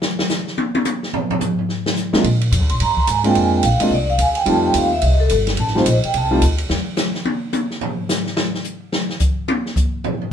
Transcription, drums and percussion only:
0.02 snare medium
0.19 snare loud
0.29 snare loud
0.29 hi-hat pedal medium
0.47 snare soft
0.58 high tom loud
0.75 high tom loud
0.85 hi-hat pedal medium
0.85 high tom medium
1.03 snare soft
1.13 floor tom loud
1.30 floor tom loud
1.41 floor tom loud
1.41 hi-hat pedal medium
1.59 floor tom soft
1.69 snare soft
1.86 snare loud
1.96 snare soft
1.96 hi-hat pedal medium
2.13 snare loud
2.24 ride medium
2.41 ride medium
2.52 hi-hat pedal medium
2.52 ride medium
2.69 ride soft
2.80 ride medium
2.97 kick medium
3.07 hi-hat pedal medium
3.07 ride medium
3.24 ride medium
3.35 ride medium
3.63 hi-hat pedal medium
3.63 ride medium
3.80 ride medium
4.19 hi-hat pedal medium
4.19 ride medium
4.35 ride medium
4.46 ride medium
4.74 hi-hat pedal medium
4.74 ride medium
5.02 ride medium
5.29 hi-hat pedal medium
5.29 ride medium
5.47 snare medium
5.47 ride soft
5.57 ride medium
5.67 snare soft
5.77 snare medium
5.86 hi-hat pedal medium
5.86 ride medium
6.03 ride soft
6.14 ride medium
6.42 hi-hat pedal medium
6.42 ride medium
6.58 ride medium
6.70 snare loud
6.97 snare loud
6.97 hi-hat pedal medium
7.14 snare soft
7.25 high tom loud
7.53 hi-hat pedal medium
7.53 high tom loud
7.70 snare soft
7.81 floor tom loud
8.09 snare loud
8.09 hi-hat pedal medium
8.26 snare soft
8.37 snare loud
8.54 snare soft
8.64 hi-hat pedal medium
8.92 snare loud
9.09 snare soft
9.20 kick medium
9.20 hi-hat pedal medium
9.48 high tom loud
9.66 snare soft
9.76 kick medium
9.76 hi-hat pedal medium
10.04 floor tom loud
10.21 floor tom soft

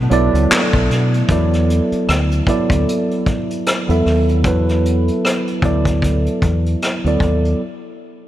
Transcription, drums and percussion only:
0.11 closed hi-hat medium
0.35 closed hi-hat medium
0.51 snare loud
0.51 clap medium
0.51 closed hi-hat medium
0.73 kick medium
0.73 closed hi-hat soft
0.91 snare soft
0.91 closed hi-hat medium
1.14 closed hi-hat soft
1.29 kick loud
1.29 closed hi-hat medium
1.53 cross-stick soft
1.53 closed hi-hat soft
1.70 closed hi-hat medium
1.92 closed hi-hat soft
2.09 cross-stick medium
2.09 closed hi-hat medium
2.32 closed hi-hat soft
2.47 kick medium
2.47 closed hi-hat medium
2.70 kick medium
2.70 closed hi-hat medium
2.89 closed hi-hat medium
3.11 closed hi-hat soft
3.26 kick medium
3.26 closed hi-hat medium
3.50 closed hi-hat soft
3.66 cross-stick medium
3.66 closed hi-hat medium
3.90 closed hi-hat soft
4.06 cross-stick soft
4.06 open hi-hat soft
4.29 closed hi-hat soft
4.44 kick loud
4.44 closed hi-hat medium
4.69 cross-stick soft
4.69 closed hi-hat soft
4.86 closed hi-hat medium
5.08 closed hi-hat soft
5.25 cross-stick medium
5.25 closed hi-hat medium
5.47 closed hi-hat soft
5.62 kick medium
5.62 closed hi-hat medium
5.85 kick medium
5.85 closed hi-hat soft
6.02 kick medium
6.02 closed hi-hat medium
6.26 closed hi-hat soft
6.42 kick medium
6.42 closed hi-hat medium
6.66 closed hi-hat soft
6.82 cross-stick medium
6.82 closed hi-hat medium
7.06 closed hi-hat soft
7.20 kick medium
7.20 closed hi-hat soft
7.45 closed hi-hat soft

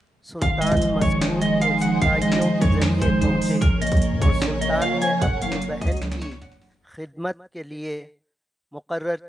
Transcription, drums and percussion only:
0.42 kick loud
0.42 closed hi-hat medium
0.62 closed hi-hat medium
0.67 closed hi-hat medium
0.72 kick medium
0.72 closed hi-hat medium
0.77 closed hi-hat soft
0.82 closed hi-hat medium
1.01 kick loud
1.01 closed hi-hat medium
1.21 snare loud
1.21 closed hi-hat medium
1.42 closed hi-hat medium
1.62 closed hi-hat medium
1.82 closed hi-hat medium
2.02 kick loud
2.02 closed hi-hat medium
2.22 closed hi-hat medium
2.32 snare medium
2.42 closed hi-hat medium
2.61 kick loud
2.61 closed hi-hat medium
2.82 snare loud
2.82 closed hi-hat medium
3.02 kick medium
3.02 closed hi-hat loud
3.22 closed hi-hat medium
3.42 open hi-hat medium
3.62 kick loud
3.62 closed hi-hat medium
3.82 closed hi-hat medium
3.87 closed hi-hat medium
3.92 kick medium
3.92 closed hi-hat medium
3.97 closed hi-hat soft
4.02 closed hi-hat medium
4.22 kick loud
4.22 closed hi-hat medium
4.42 snare loud
4.42 closed hi-hat medium
4.62 closed hi-hat medium
4.82 closed hi-hat medium
5.02 closed hi-hat medium
5.22 kick loud
5.22 closed hi-hat medium
5.42 closed hi-hat medium
5.52 snare medium
5.62 closed hi-hat medium
5.81 kick loud
5.81 closed hi-hat medium
5.87 closed hi-hat medium
5.92 closed hi-hat medium
5.97 closed hi-hat medium
6.02 snare medium
6.02 closed hi-hat soft
6.12 snare medium
6.12 closed hi-hat medium
6.22 snare medium
6.22 closed hi-hat loud
6.32 snare medium
6.42 snare loud
6.42 closed hi-hat medium
6.52 snare medium
6.62 snare loud
6.62 open hi-hat medium
6.72 snare loud

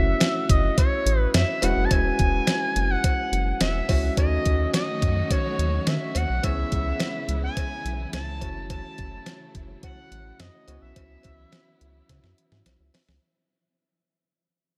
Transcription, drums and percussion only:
0.20 snare loud
0.20 closed hi-hat medium
0.20 cowbell medium
0.49 kick medium
0.49 closed hi-hat medium
0.78 kick loud
0.78 closed hi-hat loud
0.78 cowbell medium
1.07 closed hi-hat medium
1.34 snare loud
1.34 closed hi-hat loud
1.34 cowbell medium
1.62 closed hi-hat medium
1.62 cowbell medium
1.91 kick loud
1.91 closed hi-hat medium
1.91 cowbell medium
2.19 kick medium
2.19 closed hi-hat medium
2.47 snare loud
2.47 closed hi-hat medium
2.47 cowbell medium
2.76 closed hi-hat medium
3.04 kick loud
3.04 closed hi-hat loud
3.04 cowbell medium
3.33 closed hi-hat medium
3.61 snare loud
3.61 closed hi-hat loud
3.61 cowbell medium
3.89 kick loud
3.89 open hi-hat medium
3.89 cowbell medium
4.17 kick loud
4.17 closed hi-hat medium
4.17 cowbell medium
4.45 kick medium
4.45 closed hi-hat medium
4.74 snare loud
4.74 closed hi-hat medium
4.74 cowbell medium
5.02 kick loud
5.02 closed hi-hat medium
5.31 kick loud
5.31 closed hi-hat medium
5.31 cowbell medium
5.59 closed hi-hat medium
5.87 snare loud
5.87 closed hi-hat loud
5.87 cowbell medium
6.15 closed hi-hat medium
6.15 cowbell medium
6.43 kick loud
6.43 closed hi-hat medium
6.43 cowbell medium
6.72 kick medium
6.72 closed hi-hat medium
7.00 snare loud
7.00 closed hi-hat medium
7.00 cowbell medium
7.29 closed hi-hat medium
7.57 kick loud
7.57 closed hi-hat loud
7.57 cowbell medium
7.86 closed hi-hat medium
8.13 snare loud
8.13 closed hi-hat loud
8.13 cowbell medium
8.41 kick loud
8.41 closed hi-hat medium
8.41 cowbell medium
8.70 kick loud
8.70 closed hi-hat loud
8.70 cowbell medium
8.98 kick medium
8.98 closed hi-hat medium
9.26 snare loud
9.26 closed hi-hat medium
9.26 cowbell medium
9.55 kick medium
9.55 closed hi-hat medium
9.83 kick loud
9.83 closed hi-hat loud
9.83 cowbell medium
10.12 closed hi-hat medium
10.40 snare loud
10.40 closed hi-hat loud
10.40 cowbell medium
10.68 closed hi-hat medium
10.68 cowbell medium
10.96 kick loud
10.96 closed hi-hat loud
10.96 cowbell medium
11.23 kick medium
11.23 closed hi-hat medium
11.23 cowbell medium
11.52 snare loud
11.52 closed hi-hat medium
11.52 cowbell medium
11.81 closed hi-hat medium
12.09 kick loud
12.09 snare medium
12.09 closed hi-hat loud
12.09 cowbell medium
12.24 snare medium
12.38 closed hi-hat medium
12.52 snare medium
12.66 snare loud
12.66 closed hi-hat loud
12.66 cowbell medium
12.94 snare loud
12.94 open hi-hat medium
12.94 cowbell medium
13.09 snare medium

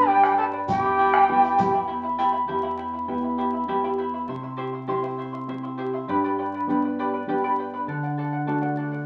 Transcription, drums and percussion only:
0.24 bombo rim medium
0.24 shaker soft
0.38 bombo rim soft
0.68 bombo low medium
0.68 shaker medium
1.14 bombo rim medium
1.44 shaker soft
1.59 bombo low medium
1.59 shaker medium
2.19 shaker soft

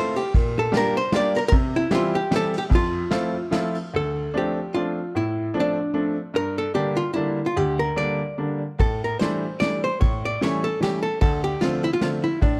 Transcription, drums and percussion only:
0.16 ride medium
0.34 kick medium
0.34 ride medium
0.74 snare medium
0.74 ride medium
1.12 snare medium
1.12 ride medium
1.35 ride medium
1.52 kick medium
1.52 ride soft
1.91 snare medium
1.91 ride medium
2.32 snare medium
2.32 ride soft
2.54 ride medium
2.71 kick medium
2.71 ride medium
3.11 snare medium
3.11 ride soft
3.52 snare medium
3.52 ride soft
3.75 ride soft
8.79 kick medium
8.79 ride soft
9.21 snare medium
9.21 ride soft
9.61 snare medium
9.61 ride soft
10.02 kick medium
10.02 ride soft
10.42 snare medium
10.42 ride soft
10.83 snare medium
10.83 ride soft
11.22 kick medium
11.22 ride soft
11.62 snare medium
11.62 ride medium
12.01 snare medium
12.01 ride soft
12.42 kick medium
12.42 ride soft

